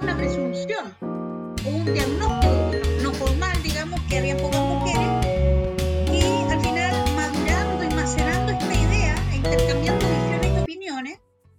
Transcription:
Already playing: C#2 C3 D#3 G#3 C#4 G4 G#4
0.18 F3 C#5
1.02 F3 A#3 D#4 G4
1.57 G#2, ride
1.86 C#3 A#4
1.99 F#2, snare, hi-hat pedal, ride
2.13 D#2
2.27 C#2 A#3 F#5, kick
2.41 E2 E3 F#3 A#3 D#4 G#4 D#5, ride
2.72 C#3 A#4
2.83 D#2, ride
2.98 snare
3.12 snare
3.25 D2, hi-hat pedal, ride
3.54 kick, ride
3.67 D#2, snare, hi-hat pedal
3.96 kick, ride
4.09 C#2 F#3 C#5, ride
4.38 ride
4.51 A#1 C#4 G#5, hi-hat pedal, ride
4.79 C#4 A#5
4.93 B1 E3 A#3 D#4 G#4 F#5, ride
5.21 F#3 C#5, kick, ride
5.36 C#2
5.64 muted upright bass stroke, kick
5.78 D#2, hi-hat pedal, ride
6.07 D#3 G#3 C#4 F#4, ride
6.19 G#2 C#4 A#5, snare, ride
6.49 kick
6.62 F#2 B3 F#5, ride
6.91 B3 G#5, snare
7.05 E2, hi-hat pedal, ride
7.20 snare
7.34 F#3 B3 E4 G#4, snare, ride
7.48 D#2 B3 F#5, ride
7.89 C#2 B3 G#5, ride
8.18 B3 F#5, kick, ride
8.31 B1, hi-hat pedal
8.59 F#3 B3 E4 G#4, muted upright bass stroke, snare, ride
8.74 G#1, ride
9.16 F#1, ride
9.44 E3 B4, ride
9.58 A#1, hi-hat pedal, ride
9.86 F#3 B3 E4 G#4 G#5, ride
10.00 B1 E3 B4, ride
10.42 C2 G3 E5, ride

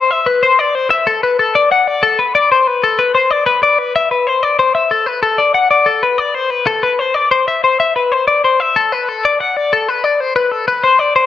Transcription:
Already playing: C5
0.11 E5
0.26 B4
0.43 C5
0.59 D5
0.75 C5
0.91 E5
1.07 A4
1.23 B4
1.39 A4
1.55 D5
1.72 F#5
1.88 D5
2.03 A4
2.19 B4
2.35 D5
2.52 C5
2.67 B4
2.84 A4
2.99 B4
3.15 C5
3.31 D5
3.46 B4
3.63 D5
3.79 B4
3.96 E5
4.11 B4
4.27 C5
4.43 D5
4.59 C5
4.75 E5
4.91 A4
5.06 B4
5.23 A4
5.38 D5
5.54 F#5
5.71 D5
5.86 A4
6.03 B4
6.18 D5
6.35 C5
6.50 B4
6.67 A4
6.83 B4
6.99 C5
7.14 D5
7.31 C5
7.48 E5
7.64 C5
7.80 E5
7.96 B4
8.12 C5
8.28 D5
8.44 C5
8.60 E5
8.76 A4
8.92 B4
9.09 A4
9.25 D5
9.40 F#5
9.57 D5
9.73 A4
9.88 B4
10.04 D5
10.20 C5
10.36 B4
10.52 A4
10.68 B4
10.84 C5
10.99 D5
11.16 C5

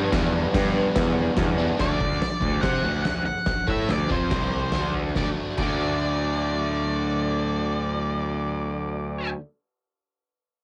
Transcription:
Already playing: D3 G3 B3 D4
0.11 E2 G2 D3 G3, kick, snare, crash
0.15 B3 D4
0.54 G2, kick, snare, crash
0.96 E2, kick, snare, crash
1.37 E2, kick, snare, crash
1.58 D3 G3 B3 D4
1.63 G2
1.77 D2 D3 A3 D4 D5, kick, snare, floor tom
2.00 D2 D3 A3, kick, floor tom
2.22 snare, floor tom
2.41 D2 D3 A3, kick, floor tom
2.61 C3 C4 G4 C5 F#5, kick, snare, floor tom
2.82 D2 D3 A3 D4, floor tom
3.04 D2 D3 A3, snare, floor tom
3.25 F#5, muted overdriven electric guitar stroke, muted picked electric bass stroke, floor tom
3.46 muted overdriven electric guitar stroke, muted picked electric bass stroke, kick, snare, floor tom
3.67 A2 A3 E4 A4 E5, kick, floor tom
3.89 D2 D3 A3 D5, snare, floor tom
4.09 F2 F3 C4 F4 C5, kick, floor tom
4.30 C2 C3 G3 C4, kick, snare, floor tom
4.52 floor tom
4.72 D2 D3 A3 D4, snare, floor tom
4.94 floor tom
5.15 D2 D3 F#3 A3 D4 D5, kick, snare
5.57 D2 D3 F#3 D5, kick, crash
5.62 A3 D4

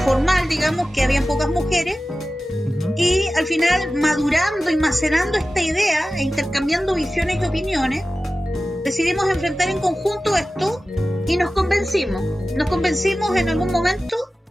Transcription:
0.00 B4 D#5 F#5
0.07 F#1, ride
0.37 A#1, hi-hat pedal, ride
0.48 snare
0.56 C#3 F#3 B3 D#4, snare, ride
0.68 G#1, ride
0.98 F#1 F3 A#3 D#4 F#4, hi-hat pedal, ride
1.09 snare
1.18 A#4, snare, ride
1.29 G#1, open hi-hat
1.59 D#3 G#3 C#4 F#4, closed hi-hat
1.78 muted upright bass stroke, open hi-hat
1.88 D#2, open hi-hat
1.92 B4
2.09 D#3 G#3 C#4 D#4 C#5
2.20 B4, cross-stick, closed hi-hat
2.39 A#4, muted upright bass stroke, open hi-hat
2.49 G#2 G#4, open hi-hat
2.73 A#4
2.80 D#5, closed hi-hat
2.99 D#3 G#3 C#4 F#4 A#4, open hi-hat
3.10 D#2, open hi-hat
3.40 cross-stick, closed hi-hat
3.59 B4, muted upright bass stroke, snare, ride
3.70 B1 F#3 B3 F4 A#4
4.01 F3 A#3 D#4 G#4, closed hi-hat
4.19 A#1, open hi-hat
4.30 D#2 C#5, open hi-hat
4.53 D#5
4.61 C#5, cross-stick, snare, closed hi-hat
4.80 B4, kick, open hi-hat
4.91 B1 A#4, open hi-hat
5.13 B4
5.21 C#3 F#3 B3 F4 F#5, closed hi-hat
5.40 D#5, kick, ride
5.51 D#2
5.71 kick
5.82 cross-stick, closed hi-hat
6.01 C#5, open hi-hat
6.11 G#1, open hi-hat
6.31 snare
6.42 F3 A#3 D#4 G#4, closed hi-hat
6.61 muted upright bass stroke, open hi-hat
6.72 F#1 D#5, open hi-hat
6.91 F3 A#3 D#4 G#4 F5
7.03 D#5, cross-stick, closed hi-hat
7.22 D#5, kick, ride
7.33 G#1
7.63 G1, closed hi-hat
7.81 F3 A#3 D#4 G#4, open hi-hat
7.93 F#1 F5, open hi-hat
8.16 F#5
8.24 F5, cross-stick, closed hi-hat
8.46 A#4
8.54 B1 F3 A#3 D#4 G#4, open hi-hat
8.85 closed hi-hat
9.04 A#1, open hi-hat
9.15 F#1 B4, open hi-hat
9.34 C#5, kick, ride
9.64 C#3 F#3 B3 F4 D#5
9.76 B1, open hi-hat
10.06 closed hi-hat
10.25 A1 D#3 G#3 C#4 F#4, snare, open hi-hat
10.36 F#2, open hi-hat
10.55 D#3 G#3 C#4 F#4
10.67 cross-stick, closed hi-hat
10.85 F#3 A#4, muted upright bass stroke
10.97 G#2 D#3 G#3 C#4 F#4, open hi-hat
11.26 D#2 C#3 F#3 B3 F4, closed hi-hat
11.46 open hi-hat
11.57 D#2 G#3 B4, open hi-hat
11.79 A#3 C#5
11.87 G#3 B4, cross-stick, closed hi-hat
12.06 G1 F#3 A#4
12.18 G#1 D#3 G#4, open hi-hat
12.38 F#3 A#4
12.48 B3 D#5, closed hi-hat
12.67 F#3 A#4, kick, ride
12.77 D#2
13.08 cross-stick, closed hi-hat
13.27 A#3 C#5, open hi-hat
13.38 G#1, open hi-hat
13.56 D#3 G#3 C#4 F#4
13.69 closed hi-hat
13.88 open hi-hat
13.97 B1 B3 D#5, open hi-hat

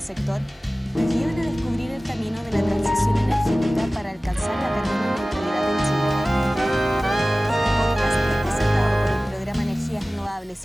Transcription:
0.02 muted upright bass stroke
0.16 C#2, kick, hi-hat pedal, ride
0.48 muted upright bass stroke, ride
0.64 C2, kick, ride
0.95 E3 A#3 D#4, snare
1.10 A#1, kick, hi-hat pedal, ride
1.43 ride
1.58 G#1, kick, ride
1.89 muted upright bass stroke
2.05 G1, kick, hi-hat pedal, ride
2.36 ride
2.52 F1 G3 G#3 D#4, kick, ride
2.68 snare
2.83 A#5, snare
2.98 G#1, hi-hat pedal
3.14 snare
3.30 G#5, snare
3.44 C2 E3 A#3 D#4, snare
3.61 snare
3.77 snare
3.91 E2, snare, hi-hat pedal
4.23 kick, crash
4.36 F2 G#3 C4 D#4 C#5 D#5, kick
4.40 C4 F4 G#4
4.54 D#2
4.69 C2
4.84 G2 D#3 G#3 C4 D#4 F4 C5, kick, hi-hat pedal, ride
5.16 G#3 C4 D#4 F4 G#4 D#5, muted upright bass stroke, ride
5.30 F2 G#3 C4 D#4 F4 G#4 D#5, kick, ride
5.78 C#2, kick, hi-hat pedal, ride
6.10 ride
6.24 C2 G#3 C4 D#4 F4 G#4 C5 F5, kick, ride
6.54 C4 D#4 F4 G4 C5 D#5 G5, snare, ride
6.72 A#1, hi-hat pedal
7.01 C3 D#3 G#3 F4 C5 D#5 G#5
7.19 G#1, kick, ride
7.49 C3 D#3 A#3 G#4 D#5 F5 A#5
7.66 G1, kick, hi-hat pedal, ride
7.95 C3 D#3 G#3 F4 C5 D#5 G#5, ride
8.13 F1, kick, ride
8.29 snare
8.44 C3 D#3 G#3 F4 C5 D#5 G#5, snare
8.60 G#1, kick, hi-hat pedal, ride
9.07 C2, kick, ride
9.54 D#2, kick, hi-hat pedal, ride
10.01 F2, kick, ride

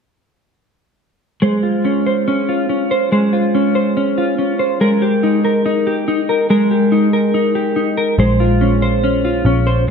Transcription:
1.42 G#3 C5
1.63 F4
1.85 C#4
2.06 C5
2.28 C#4
2.49 F4
2.69 C#4
2.91 C5
3.12 G#3 C5
3.33 F4
3.55 C#4
3.75 C5
3.97 C#4
4.18 F4
4.38 C#4
4.59 C5
4.81 G#3 A#4
5.02 G4
5.23 D#4
5.45 A#4
5.66 D#4
5.87 G4
6.08 D#4
6.29 A#4
6.50 G#3 A#4
6.71 G4
6.92 D#4
7.13 A#4
7.34 D#4
7.55 G4
7.76 D#4
7.97 A#4
8.18 A#1 G#3 C5
8.40 F4
8.61 C#4
8.82 C5
9.04 C#4
9.25 F4
9.45 A#1 C#4
9.67 C5

